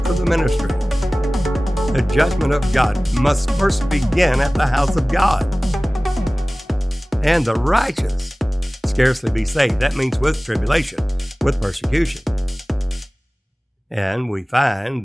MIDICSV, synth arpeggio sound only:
0, 0, Header, 1, 2, 480
1, 0, Start_track
1, 0, Key_signature, 3, "minor"
1, 0, Tempo, 428571
1, 1259, Time_signature, 4, 2, 24, 8
1, 16603, End_track
2, 0, Start_track
2, 0, Title_t, "Synth arpeggio sound"
2, 0, Program_c, 0, 84
2, 59, Note_on_c, 0, 54, 80
2, 131, Note_off_c, 0, 54, 0
2, 299, Note_on_c, 0, 61, 84
2, 406, Note_off_c, 0, 61, 0
2, 425, Note_on_c, 0, 54, 77
2, 490, Note_off_c, 0, 54, 0
2, 664, Note_on_c, 0, 61, 80
2, 762, Note_off_c, 0, 61, 0
2, 779, Note_on_c, 0, 54, 83
2, 851, Note_off_c, 0, 54, 0
2, 1019, Note_on_c, 0, 61, 78
2, 1127, Note_off_c, 0, 61, 0
2, 1146, Note_on_c, 0, 54, 77
2, 1210, Note_off_c, 0, 54, 0
2, 1386, Note_on_c, 0, 61, 72
2, 1482, Note_off_c, 0, 61, 0
2, 1500, Note_on_c, 0, 54, 75
2, 1571, Note_off_c, 0, 54, 0
2, 1740, Note_on_c, 0, 61, 85
2, 1847, Note_off_c, 0, 61, 0
2, 1866, Note_on_c, 0, 54, 78
2, 1930, Note_off_c, 0, 54, 0
2, 2106, Note_on_c, 0, 61, 75
2, 2203, Note_off_c, 0, 61, 0
2, 2220, Note_on_c, 0, 54, 85
2, 2291, Note_off_c, 0, 54, 0
2, 2459, Note_on_c, 0, 61, 81
2, 2566, Note_off_c, 0, 61, 0
2, 2585, Note_on_c, 0, 54, 79
2, 2650, Note_off_c, 0, 54, 0
2, 2825, Note_on_c, 0, 61, 77
2, 2922, Note_off_c, 0, 61, 0
2, 2938, Note_on_c, 0, 54, 74
2, 3010, Note_off_c, 0, 54, 0
2, 3179, Note_on_c, 0, 61, 83
2, 3287, Note_off_c, 0, 61, 0
2, 3305, Note_on_c, 0, 54, 72
2, 3370, Note_off_c, 0, 54, 0
2, 3545, Note_on_c, 0, 61, 79
2, 3642, Note_off_c, 0, 61, 0
2, 3658, Note_on_c, 0, 54, 84
2, 3730, Note_off_c, 0, 54, 0
2, 3898, Note_on_c, 0, 61, 80
2, 4006, Note_off_c, 0, 61, 0
2, 4024, Note_on_c, 0, 54, 75
2, 4089, Note_off_c, 0, 54, 0
2, 4265, Note_on_c, 0, 61, 77
2, 4362, Note_off_c, 0, 61, 0
2, 4379, Note_on_c, 0, 54, 79
2, 4451, Note_off_c, 0, 54, 0
2, 4619, Note_on_c, 0, 61, 81
2, 4726, Note_off_c, 0, 61, 0
2, 4745, Note_on_c, 0, 54, 78
2, 4810, Note_off_c, 0, 54, 0
2, 4986, Note_on_c, 0, 61, 75
2, 5082, Note_off_c, 0, 61, 0
2, 5099, Note_on_c, 0, 54, 84
2, 5171, Note_off_c, 0, 54, 0
2, 5339, Note_on_c, 0, 61, 76
2, 5447, Note_off_c, 0, 61, 0
2, 5465, Note_on_c, 0, 54, 81
2, 5530, Note_off_c, 0, 54, 0
2, 5706, Note_on_c, 0, 61, 76
2, 5803, Note_off_c, 0, 61, 0
2, 5820, Note_on_c, 0, 54, 76
2, 5891, Note_off_c, 0, 54, 0
2, 6059, Note_on_c, 0, 61, 79
2, 6167, Note_off_c, 0, 61, 0
2, 6185, Note_on_c, 0, 54, 78
2, 6250, Note_off_c, 0, 54, 0
2, 6300, Note_on_c, 0, 54, 77
2, 6342, Note_off_c, 0, 54, 0
2, 6426, Note_on_c, 0, 55, 102
2, 6464, Note_off_c, 0, 55, 0
2, 6539, Note_on_c, 0, 52, 81
2, 6611, Note_off_c, 0, 52, 0
2, 6665, Note_on_c, 0, 66, 79
2, 6704, Note_off_c, 0, 66, 0
2, 6779, Note_on_c, 0, 66, 106
2, 6887, Note_off_c, 0, 66, 0
2, 6905, Note_on_c, 0, 52, 79
2, 6970, Note_off_c, 0, 52, 0
2, 16603, End_track
0, 0, End_of_file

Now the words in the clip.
of the ministry, the judgment of God must first begin at the house of God and the righteous scarcely be saved. That means with tribulation, with persecution. And we find